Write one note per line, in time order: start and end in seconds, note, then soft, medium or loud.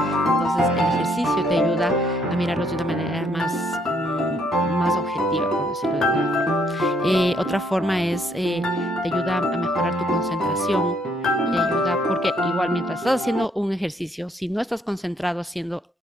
0.00 0.21 G1 medium
0.00 0.21 G2 medium
0.00 0.12 C6 medium
0.00 0.13 E6 loud
0.12 0.26 A#5 medium
0.12 0.26 D6 loud
0.26 0.44 E3 medium
0.26 0.44 A#3 medium
0.26 0.44 C4 medium
0.26 0.45 G5 medium
0.26 0.45 C6 loud
0.45 0.58 G5 medium
0.45 0.59 A#5 loud
0.58 0.86 F1 medium
0.58 0.86 F2 loud
0.58 0.77 C5 medium
0.58 0.77 F5 loud
0.78 1.21 F5 loud
0.78 1.24 A5 loud
0.92 1.10 F3 medium
0.92 1.10 A3 medium
0.92 1.11 C4 medium
1.24 1.52 D2 medium
1.24 1.52 D3 loud
1.24 1.43 A5 medium
1.24 1.44 D6 loud
1.44 1.57 A#4 medium
1.44 1.57 D5 medium
1.56 1.75 F3 soft
1.56 1.75 A3 medium
1.56 1.75 D4 medium
1.56 1.75 C5 medium
1.56 1.76 E5 medium
1.77 1.90 A#4 medium
1.77 1.90 D5 medium
1.89 2.16 C2 medium
1.89 2.16 C3 medium
1.89 2.84 G4 medium
1.89 2.88 C5 loud
2.22 2.47 F1 medium
2.22 2.47 F2 medium
2.55 2.80 E1 medium
2.55 2.80 E2 medium
2.88 3.13 G1 medium
2.88 3.13 G2 medium
3.21 3.48 F3 medium
3.40 3.71 A5 medium
3.40 3.71 F6 medium
3.40 3.73 A6 medium
3.53 3.71 A3 soft
3.53 3.71 C4 medium
3.53 3.71 F4 medium
3.73 3.86 F5 medium
3.73 3.86 F6 medium
3.85 4.13 C3 medium
3.85 4.04 E5 medium
3.85 4.05 E6 medium
4.05 4.19 D5 soft
4.05 4.19 D6 medium
4.18 4.36 A#3 soft
4.18 4.37 C4 soft
4.18 4.37 G4 soft
4.18 4.37 E5 medium
4.18 4.38 E6 medium
4.39 4.52 D5 medium
4.39 4.52 D6 medium
4.52 4.79 F2 medium
4.52 4.83 C5 medium
4.52 4.83 A5 medium
4.52 4.84 C6 medium
4.85 5.03 A3 soft
4.85 5.03 C4 soft
4.85 5.03 F4 medium
4.85 5.16 C5 medium
4.85 5.16 A5 medium
4.85 5.18 C6 loud
5.18 5.46 G2 medium
5.18 5.36 B4 medium
5.18 5.37 B5 loud
5.37 5.50 D5 medium
5.37 5.50 D6 medium
5.51 5.68 G3 soft
5.51 5.69 F4 medium
5.51 5.82 B4 medium
5.51 5.82 G5 medium
5.51 5.83 B5 medium
5.82 6.09 C3 medium
5.82 6.09 E4 medium
6.01 6.32 G5 loud
6.01 6.32 E6 medium
6.01 6.34 G6 loud
6.14 6.40 D3 loud
6.14 6.42 F4 medium
6.33 6.47 E5 medium
6.33 6.47 E6 medium
6.47 6.73 E3 medium
6.47 6.74 G4 medium
6.47 6.78 D5 medium
6.47 6.80 D6 medium
6.80 7.06 D3 medium
6.80 7.07 F4 medium
6.80 6.99 C5 medium
6.80 6.99 C6 medium
7.00 7.13 D5 medium
7.00 7.13 D6 medium
7.13 7.41 C3 medium
7.13 8.27 E5 medium
7.13 8.27 C6 medium
7.13 8.31 E6 medium
7.45 7.63 G3 medium
7.45 7.63 C4 soft
7.45 7.64 G4 soft
7.79 8.07 G2 medium
8.11 8.29 G3 soft
8.11 8.30 C4 soft
8.11 8.30 G4 soft
8.44 8.72 F3 medium
8.64 8.94 A5 medium
8.64 8.94 F6 medium
8.64 8.96 A6 loud
8.77 8.95 A3 soft
8.77 8.95 C4 medium
8.77 8.95 F4 soft
8.96 9.09 F5 medium
8.96 9.09 F6 medium
9.11 9.38 C3 medium
9.11 9.29 E5 medium
9.11 9.30 E6 medium
9.29 9.42 D5 medium
9.29 9.42 D6 medium
9.42 9.60 A#3 soft
9.42 9.61 C4 soft
9.42 9.61 G4 soft
9.42 9.61 E5 medium
9.42 9.62 E6 medium
9.63 9.75 D5 medium
9.63 9.75 D6 medium
9.75 10.03 F2 medium
9.75 10.06 C5 medium
9.75 10.06 A5 medium
9.75 10.07 C6 medium
10.08 10.26 A3 medium
10.08 10.26 C4 medium
10.08 10.26 F4 medium
10.08 10.39 C5 medium
10.08 10.39 A5 medium
10.08 10.41 C6 medium
10.40 10.68 G2 medium
10.40 10.59 B4 medium
10.40 10.60 B5 loud
10.59 10.72 D5 medium
10.59 10.73 D6 medium
10.73 10.91 G3 medium
10.73 10.91 D4 medium
10.73 10.92 F4 medium
10.73 11.04 B4 medium
10.73 11.04 G5 medium
10.73 11.06 B5 medium
11.05 11.33 C3 medium
11.24 11.56 G5 medium
11.24 11.55 E6 loud
11.24 11.57 G6 loud
11.37 11.56 A#3 medium
11.37 11.57 C#4 medium
11.37 11.56 E4 medium
11.57 11.70 E5 medium
11.57 11.71 E6 loud
11.71 11.99 C3 medium
11.71 11.90 D5 medium
11.71 11.90 D6 loud
11.91 12.04 C5 medium
11.91 12.04 C6 medium
12.04 12.22 G3 medium
12.04 12.22 C4 soft
12.04 12.23 E4 medium
12.04 12.23 D5 medium
12.04 12.23 D6 medium
12.24 12.37 E5 medium
12.24 12.37 E6 loud
12.37 12.65 F3 medium
12.37 13.32 F5 medium
12.37 13.32 C6 medium
12.37 13.36 F6 medium
12.70 12.88 A3 soft
12.70 12.88 C4 soft
12.70 12.89 F4 medium
13.02 13.30 C3 medium
13.21 13.35 G4 soft
13.21 13.35 G5 medium
13.35 13.45 A3 soft
13.35 13.45 C4 soft
13.35 13.45 F4 soft
13.35 13.45 A4 medium
13.35 13.45 F5 soft
13.35 13.45 A5 medium